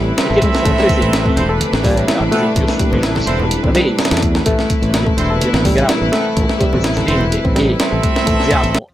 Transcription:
0.00 0.11 A1 loud
0.00 8.79 C3 medium
0.00 8.79 E3 medium
0.00 1.84 G3 loud
0.00 0.41 A3 loud
0.00 1.73 C4 medium
0.00 0.64 E4 medium
0.00 2.08 E4 loud
0.00 0.30 A4 medium
0.00 8.79 B4 medium
0.17 1.34 C4 loud
0.17 1.34 E4 medium
0.17 1.34 A4 loud
0.17 1.34 E5 loud
0.17 snare loud
0.17 closed hi-hat medium
0.30 0.37 A1 medium
0.30 0.40 A4 medium
0.41 0.64 A3 medium
0.41 kick loud
0.41 closed hi-hat medium
0.55 snare medium
0.65 0.73 A1 loud
0.65 1.12 A3 loud
0.65 4.45 D4 medium
0.65 kick loud
0.65 closed hi-hat medium
0.78 snare soft
0.89 kick loud
0.89 closed hi-hat medium
1.01 1.30 A1 medium
1.01 closed hi-hat soft
1.13 snare loud
1.13 closed hi-hat medium
1.25 1.36 A3 medium
1.25 kick loud
1.36 1.60 E1 medium
1.36 1.51 C4 medium
1.36 1.49 D4 medium
1.36 1.51 E4 medium
1.36 1.51 A4 medium
1.36 1.51 C5 medium
1.36 closed hi-hat medium
1.49 1.60 A4 loud
1.60 muted fingered electric bass stroke soft
1.60 closed hi-hat medium
1.60 high conga medium
1.73 2.01 A1 loud
1.73 1.83 C4 medium
1.73 snare medium
1.84 1.91 G3 loud
1.84 kick loud
1.84 open hi-hat medium
1.84 high conga medium
1.97 closed hi-hat soft
2.08 2.19 E4 loud
2.08 snare loud
2.08 closed hi-hat medium
2.20 2.27 A1 medium
2.20 2.30 A3 medium
2.31 2.43 A3 loud
2.31 2.47 B3 loud
2.31 2.47 C4 medium
2.31 2.47 E4 medium
2.31 2.47 A4 medium
2.31 2.47 B4 loud
2.31 closed hi-hat medium
2.56 2.64 A1 loud
2.56 kick loud
2.56 closed hi-hat medium
2.68 snare soft
2.79 2.86 G3 medium
2.79 kick loud
2.79 closed hi-hat medium
2.92 3.20 A1 medium
2.92 3.02 C4 medium
2.92 high conga medium
3.03 3.14 E4 loud
3.03 snare loud
3.03 closed hi-hat medium
3.15 3.26 A4 medium
3.15 snare soft
3.15 high conga medium
3.27 3.56 E1 medium
3.27 3.42 C4 medium
3.27 3.42 E4 medium
3.27 3.42 A4 medium
3.27 3.42 C5 loud
3.27 closed hi-hat medium
3.40 low conga medium
3.51 closed hi-hat medium
3.63 3.71 A1 medium
3.63 3.73 C4 medium
3.63 kick loud
3.75 3.81 G3 medium
3.75 snare soft
3.75 closed hi-hat medium
3.99 snare medium
3.99 closed hi-hat medium
4.05 snare medium
4.05 closed hi-hat medium
4.11 4.39 E2 loud
4.11 4.21 A4 medium
4.11 snare medium
4.11 closed hi-hat medium
4.17 snare medium
4.17 closed hi-hat medium
4.22 4.45 A3 medium
4.22 kick loud
4.22 closed hi-hat medium
4.35 snare medium
4.46 4.54 A1 loud
4.46 4.93 A3 loud
4.46 8.26 E4 medium
4.46 kick loud
4.46 closed hi-hat medium
4.59 snare soft
4.70 kick loud
4.70 closed hi-hat medium
4.82 5.10 A1 medium
4.82 closed hi-hat soft
4.94 snare loud
4.94 closed hi-hat medium
5.06 5.17 A3 medium
5.06 kick loud
5.17 5.40 E1 medium
5.17 5.32 C4 medium
5.17 5.30 D4 medium
5.17 5.32 E4 medium
5.17 5.32 A4 medium
5.17 5.32 C5 medium
5.17 closed hi-hat medium
5.30 5.41 A4 loud
5.41 muted fingered electric bass stroke soft
5.41 closed hi-hat medium
5.41 high conga medium
5.53 5.82 A1 loud
5.53 5.64 C4 medium
5.53 snare medium
5.65 5.72 G3 loud
5.65 kick loud
5.65 open hi-hat medium
5.65 high conga medium
5.78 closed hi-hat soft
5.89 6.00 E4 loud
5.89 snare loud
5.89 closed hi-hat medium
6.01 6.08 A1 medium
6.01 6.11 A3 medium
6.12 6.24 A3 loud
6.12 6.28 B3 medium
6.12 6.28 C4 medium
6.12 6.28 E4 medium
6.12 6.28 A4 medium
6.12 6.28 B4 loud
6.12 snare loud
6.12 closed hi-hat medium
6.37 6.44 A1 loud
6.37 kick loud
6.37 closed hi-hat medium
6.49 snare soft
6.60 6.67 G3 medium
6.60 kick loud
6.60 closed hi-hat medium
6.73 7.01 A1 medium
6.73 6.83 C4 medium
6.73 high conga medium
6.84 6.95 E4 loud
6.84 snare loud
6.84 closed hi-hat medium
6.97 7.07 A4 medium
6.97 snare soft
6.97 high conga medium
7.08 7.37 E1 medium
7.08 7.23 C4 medium
7.08 7.23 E4 medium
7.08 7.23 A4 medium
7.08 7.23 C5 loud
7.08 closed hi-hat medium
7.21 low conga medium
7.32 closed hi-hat medium
7.44 7.73 A1 loud
7.44 7.54 C4 medium
7.44 kick loud
7.55 7.62 G3 medium
7.55 snare soft
7.55 closed hi-hat medium
7.79 8.79 C4 loud
7.79 8.79 E4 medium
7.79 8.79 A4 loud
7.79 8.79 E5 loud
7.79 snare loud
7.79 closed hi-hat medium
7.92 7.99 A1 medium
7.92 8.02 A4 medium
8.03 8.25 A3 medium
8.03 kick loud
8.03 closed hi-hat medium
8.16 snare medium
8.26 8.35 A1 loud
8.26 8.73 A3 loud
8.26 8.79 A4 medium
8.26 kick loud
8.26 closed hi-hat medium
8.40 snare soft
8.51 kick loud
8.51 closed hi-hat medium
8.63 8.79 A1 medium
8.63 closed hi-hat soft
8.75 snare loud
8.75 closed hi-hat medium

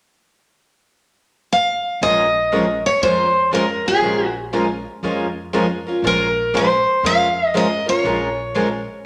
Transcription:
1.53 2.02 F5 medium
2.01 2.82 A#1 medium
2.01 2.24 F3 medium
2.01 2.24 G#3 medium
2.01 2.24 C#4 medium
2.01 2.25 F4 medium
2.01 2.25 A#4 medium
2.01 2.86 D#5 medium
2.52 2.64 F3 medium
2.52 2.64 G#3 medium
2.52 2.64 C#4 medium
2.52 2.64 F4 medium
2.52 2.64 A#4 medium
2.86 3.02 C#5 medium
3.01 3.82 F2 medium
3.01 3.24 F3 medium
3.01 3.24 G#3 medium
3.01 3.25 C#4 medium
3.01 3.25 F4 medium
3.01 3.25 A#4 medium
3.01 3.49 C5 medium
3.53 3.64 F3 medium
3.53 3.64 G#3 medium
3.53 3.65 C#4 medium
3.53 3.65 F4 medium
3.53 3.65 A#4 medium
3.53 3.87 A#4 medium
3.86 4.03 C#4 soft
3.86 4.03 F4 soft
3.86 4.33 G#4 medium
3.86 4.02 A#4 medium
4.02 4.83 A#1 medium
4.02 4.25 F3 medium
4.02 4.25 G#3 medium
4.02 4.26 C#4 medium
4.02 4.26 F4 medium
4.02 4.26 A#4 medium
4.53 4.65 F3 medium
4.53 4.65 G#3 medium
4.53 4.65 C#4 medium
4.53 4.65 F4 medium
4.53 4.65 A#4 medium
5.03 5.83 F2 medium
5.03 5.26 F3 medium
5.03 5.26 G#3 medium
5.03 5.26 C#4 medium
5.03 5.26 F4 medium
5.03 5.26 A#4 medium
5.53 5.65 F3 medium
5.53 5.65 G#3 medium
5.53 5.65 C#4 medium
5.53 5.66 F4 medium
5.53 5.66 A#4 medium
5.87 6.03 C#4 soft
5.87 6.04 F4 medium
5.87 6.03 A#4 medium
6.02 6.83 A#1 medium
6.02 6.26 F3 medium
6.02 6.26 G#3 medium
6.02 6.26 C#4 medium
6.02 6.27 F4 medium
6.02 6.27 A#4 medium
6.07 6.57 A#4 medium
6.54 6.66 F3 medium
6.54 6.66 G#3 medium
6.54 6.66 C#4 medium
6.54 6.66 F4 medium
6.54 6.66 A#4 medium
6.54 7.06 C5 medium
7.03 7.84 F2 medium
7.03 7.26 F3 medium
7.03 7.27 G#3 medium
7.03 7.27 C#4 medium
7.03 7.27 F4 medium
7.03 7.27 A#4 medium
7.03 7.57 F5 loud
7.54 7.66 F3 medium
7.54 7.66 G#3 medium
7.54 7.66 C#4 medium
7.54 7.67 F4 medium
7.54 7.67 A#4 medium
7.54 7.86 D#5 medium
7.86 8.04 C#4 soft
7.86 8.04 F4 medium
7.86 8.03 A#4 medium
7.86 9.05 C#5 medium
8.04 8.85 A#1 medium
8.04 8.27 F3 medium
8.04 8.27 G#3 medium
8.04 8.27 C#4 medium
8.04 8.27 F4 medium
8.04 8.28 A#4 medium
8.55 8.67 F3 medium
8.55 8.67 G#3 medium
8.55 8.67 C#4 medium
8.55 8.67 F4 medium
8.55 8.67 A#4 medium

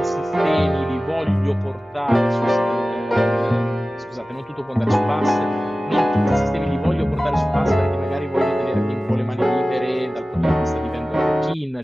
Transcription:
0.00 0.53 F2 medium
0.00 0.33 F3 medium
0.00 0.35 F4 medium
0.00 0.36 G4 medium
0.00 0.38 A4 medium
0.00 0.30 B4 loud
0.00 0.46 D#5 medium
0.33 1.58 F3 medium
0.33 1.59 F4 medium
0.33 1.60 G4 medium
0.38 1.61 A4 medium
0.38 0.46 D5 medium
0.46 1.65 D#5 loud
0.58 1.18 F2 medium
1.27 1.39 G2 loud
2.08 3.12 A#2 loud
2.08 2.40 A#3 medium
2.08 2.41 F4 medium
2.08 2.42 G4 medium
2.14 2.43 C5 medium
2.14 2.44 D5 loud
2.42 3.06 A#3 medium
2.42 3.07 F4 medium
2.42 3.07 G4 medium
2.47 3.08 C5 medium
2.47 3.09 D5 medium
3.11 4.37 F4 medium
3.11 4.38 G4 medium
3.11 4.37 A#4 medium
3.16 3.46 A2 medium
3.16 4.39 C5 medium
3.16 4.40 D5 medium
3.51 3.81 A#2 medium
4.76 4.88 A2 medium
4.87 6.11 G#2 loud
4.87 5.19 G#3 medium
4.87 5.20 D4 medium
4.87 5.21 F#4 medium
4.92 5.22 B4 medium
4.92 5.23 G#5 medium
5.21 5.85 G#3 medium
5.21 5.86 D4 medium
5.21 5.87 F#4 medium
5.27 5.88 B4 medium
5.27 5.88 G#5 medium
5.92 6.28 G#3 medium
5.92 6.29 D4 medium
5.92 6.29 F#4 medium
5.97 6.29 B4 medium
5.97 6.31 G#5 loud
6.15 6.27 G#2 loud
6.25 7.51 C#3 medium
6.25 7.51 C#4 medium
6.25 7.52 D#4 medium
6.30 6.60 C#2 loud
6.30 6.65 B4 medium
6.30 6.66 F5 medium
6.65 6.82 F2 medium
6.85 6.97 D#2 loud
6.99 7.17 C#2 medium
7.19 7.33 F5 soft
7.19 7.33 B5 medium
7.34 7.52 D#2 medium
7.34 7.54 D#5 medium
7.34 7.53 G#5 medium
7.54 7.67 C#2 medium
7.54 7.88 B4 soft
7.54 7.87 F5 medium
7.65 8.29 F#3 medium
7.65 8.30 C#4 medium
7.65 8.30 G#4 medium
7.69 8.70 F#2 medium
7.69 8.31 A4 medium
7.69 8.32 E5 medium
8.34 9.29 F#3 medium
8.34 9.30 C#4 medium
8.34 9.31 G#4 medium
8.39 9.32 A4 medium
8.39 9.33 E5 medium
8.74 9.04 G#2 medium
9.09 9.39 A2 medium
9.38 10.34 F#3 medium
9.38 10.35 C#4 medium
9.38 10.35 G#4 medium
9.43 10.36 A4 medium
9.43 10.37 F#5 medium
10.34 10.46 E2 medium
10.43 11.07 D#3 medium
10.43 11.08 C#4 medium
10.43 11.09 F#4 medium
10.48 11.54 D#2 loud
10.48 11.10 A4 medium
10.48 11.11 D#5 medium
11.14 11.54 D#3 medium
11.14 11.54 C#4 medium
11.14 11.54 F#4 medium
11.19 11.54 A4 medium
11.19 11.54 D#5 medium

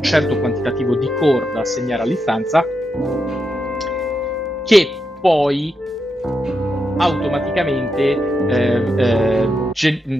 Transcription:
0.00 2.97 G1 soft
0.00 2.98 C4 soft
0.00 2.98 D4 soft
0.06 3.00 F4 soft
0.06 3.01 G4 soft
0.12 0.59 A4 soft
0.58 1.08 G4 soft
1.07 1.58 C5 soft
1.56 2.06 B4 soft
2.04 2.56 A4 soft
2.55 3.07 B4 soft
2.94 6.13 C2 soft
2.94 6.14 B3 soft
2.99 6.15 D4 soft
2.99 6.17 E4 soft
3.04 6.18 G4 soft
3.04 5.16 C5 soft
5.74 6.01 A4 soft
5.99 6.98 B4 soft
6.24 9.07 C2 soft
6.48 6.86 G2 soft
6.73 7.11 C4 soft
6.96 7.35 D4 soft
6.96 7.22 C5 soft
7.20 7.58 E4 soft
7.20 7.93 D5 medium
7.43 7.82 G4 soft
7.69 8.07 E4 soft
7.92 8.31 G4 soft
7.92 8.17 B4 medium
8.16 8.54 D4 soft
8.16 8.89 A4 medium
8.40 8.78 G2 soft
8.63 9.01 C4 soft
8.87 9.11 G2 soft
8.87 9.11 G4 soft
9.10 9.73 C2 soft
9.10 9.73 F#4 medium
9.36 9.73 C3 soft
9.59 9.73 B3 soft

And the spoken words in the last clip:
certo quantitativo di core da assegnare all'istanza, che poi automaticamente eh, eh, ge-